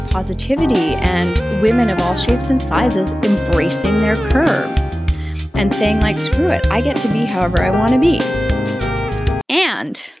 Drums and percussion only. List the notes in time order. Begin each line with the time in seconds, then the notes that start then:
0.11 kick, closed hi-hat
0.27 closed hi-hat
0.42 closed hi-hat
0.59 closed hi-hat
0.75 snare
1.04 kick, snare, closed hi-hat
1.20 snare, closed hi-hat
1.36 kick, closed hi-hat
1.51 closed hi-hat
1.67 closed hi-hat
1.82 closed hi-hat
1.99 snare
2.13 closed hi-hat
2.29 kick, closed hi-hat
2.44 closed hi-hat
2.60 closed hi-hat
2.91 closed hi-hat
3.07 closed hi-hat
3.23 snare
3.37 closed hi-hat
3.53 kick, snare, closed hi-hat
3.69 snare, closed hi-hat
3.84 closed hi-hat
3.99 closed hi-hat
4.15 closed hi-hat
4.30 kick, closed hi-hat
4.47 snare
4.77 kick, closed hi-hat
4.92 closed hi-hat
5.08 kick, closed hi-hat
5.39 closed hi-hat
5.56 closed hi-hat
5.71 snare
5.86 closed hi-hat
6.01 kick, open hi-hat
6.18 snare, closed hi-hat
6.33 kick, closed hi-hat
6.49 closed hi-hat
6.64 kick, closed hi-hat
6.80 closed hi-hat
6.96 snare
7.27 snare, open hi-hat
7.41 closed hi-hat
7.57 kick, closed hi-hat
7.88 closed hi-hat
8.04 closed hi-hat
8.20 snare
8.50 kick, closed hi-hat
8.66 snare, closed hi-hat
8.81 closed hi-hat
8.97 closed hi-hat
9.12 closed hi-hat
9.27 kick, closed hi-hat